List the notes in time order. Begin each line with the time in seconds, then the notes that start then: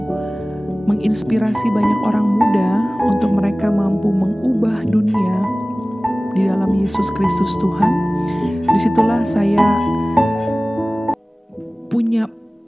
Already playing: D2 D3 A4 F#5
0.08 F#3 F#4 D5
0.39 D3
0.68 F#3
0.97 D3
1.26 B2
1.54 B3 B5
1.83 D4 B5
2.13 B3
2.41 D4 A5
2.72 B3
2.99 E2 B4 G#5
3.31 E3
3.59 G#3 G#4 E5
3.91 E3
4.22 G#3
4.54 E3
4.85 A2
5.14 A3 B5
5.44 B3 B5
5.76 A3
6.04 B3 A5
6.38 A3
6.67 D2
6.95 D3 B5
7.24 F3 B5
7.54 D3
7.82 F3 A5
8.12 D3
8.41 E2
8.68 E3 A5
8.98 C#4 A5
9.28 E3
9.57 E2 G#5 B5
9.87 E3
10.17 A2 C#5 A5
10.47 C#4
10.77 E4
11.08 C#4 A5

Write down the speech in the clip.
menginspirasi banyak orang muda untuk mereka mampu mengubah dunia di dalam Yesus Kristus Tuhan. Di situlah saya punya